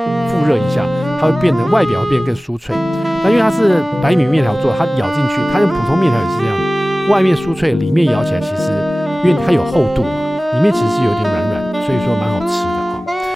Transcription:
Already playing: A#3
0.06 C3 F3 A#3 D#4 G#4
0.54 C3 C4
0.58 F3 A#3 D#4 G#4
1.03 D4
1.24 C3 F3 A#3 D#4 F4
1.36 D#4
1.53 F4
1.68 G#4
2.71 D3 G3 C4 E4
2.75 F3 A4
3.04 E4
3.25 D3 F3 G3 C4 A4
3.69 D4
3.92 C3 D3 G3 F4 B4
4.04 B3
4.37 C4
5.03 D4
5.39 D3 G3 C4 F4 A4
5.71 F4
5.91 D3 G3 C4 F4 A4
6.39 G4
6.57 D3 G3 C4 F4 A4
7.71 D#3 G3 C4 F4 A#4
8.07 D#4
8.41 D#4
8.58 D#3 G3 C4 F4 A#4
9.06 D4
9.24 D3 G3 C4 F4 G4
9.37 A#3
9.72 C4
10.03 D4
10.38 D#4
10.72 F#3 A#3 D4 F4 G#4
11.24 F#3 A#3 D#4 F4 G#4 D5
11.73 D4
11.91 F#3 A#3 D4 F4 G#4
12.40 F4
12.73 F#5
13.06 F#4 D5

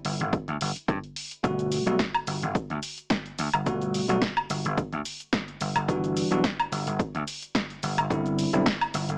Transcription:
0.05 G1, open hi-hat
0.20 G1, closed hi-hat
0.33 kick, closed hi-hat
0.48 D2, closed hi-hat
0.61 G1, open hi-hat
0.76 muted slap bass stroke, closed hi-hat
0.88 G2, kick, closed hi-hat
1.04 closed hi-hat
1.16 open hi-hat
1.31 closed hi-hat
1.43 G1 B2 G3 A3 F#4, kick, closed hi-hat, shaker
1.59 closed hi-hat, shaker
1.72 open hi-hat, shaker
1.86 B1 B2 G3 A3 F#4, closed hi-hat, shaker
1.99 kick, snare, closed hi-hat, shaker
2.14 closed hi-hat, high woodblock
2.27 G1, open hi-hat, shaker
2.42 G1, closed hi-hat, shaker
2.55 muted slap bass stroke, kick, closed hi-hat, shaker
2.70 D2, closed hi-hat
2.83 open hi-hat, shaker
2.98 closed hi-hat, shaker
3.10 kick, snare, closed hi-hat, shaker
3.26 closed hi-hat
3.39 D2, open hi-hat, shaker
3.53 G1, closed hi-hat, high woodblock, shaker
3.66 G1 B2 G3 A3 F#4, kick, closed hi-hat, shaker
3.82 closed hi-hat, shaker
3.94 open hi-hat, shaker
4.08 B1 B2 G3 A3 F#4, closed hi-hat, shaker
4.22 kick, snare, closed hi-hat, shaker
4.37 closed hi-hat, high woodblock
4.50 G1, open hi-hat, shaker
4.65 G1, closed hi-hat, shaker
4.77 kick, closed hi-hat, shaker
4.92 D2, closed hi-hat
5.05 open hi-hat, shaker
5.20 closed hi-hat, shaker
5.33 kick, snare, closed hi-hat, shaker
5.48 closed hi-hat
5.61 G1, open hi-hat, shaker
5.76 G1, closed hi-hat, high woodblock, shaker
5.88 G1 E3 G3 D4 F#4, kick, closed hi-hat, shaker
6.04 closed hi-hat, shaker
6.17 open hi-hat, shaker
6.31 B1 E3 G3 D4 F#4, closed hi-hat, shaker
6.44 kick, snare, closed hi-hat, shaker
6.60 closed hi-hat, high woodblock
6.72 G1, open hi-hat, shaker
6.87 G1, closed hi-hat, shaker
6.99 muted slap bass stroke, kick, closed hi-hat, shaker
7.15 D2, closed hi-hat
7.28 open hi-hat, shaker
7.42 closed hi-hat, shaker
7.55 kick, snare, closed hi-hat, shaker
7.70 closed hi-hat
7.83 G1, open hi-hat, shaker
7.98 G1, closed hi-hat, high woodblock, shaker
8.10 G1 D3 G3 C4 E4, kick, closed hi-hat, shaker
8.26 closed hi-hat, shaker
8.39 open hi-hat, shaker
8.53 B1 D3 G3 C4 E4, closed hi-hat, shaker
8.66 kick, snare, closed hi-hat, shaker
8.81 closed hi-hat, high woodblock
8.94 G1, open hi-hat, shaker
9.09 G1, closed hi-hat, shaker

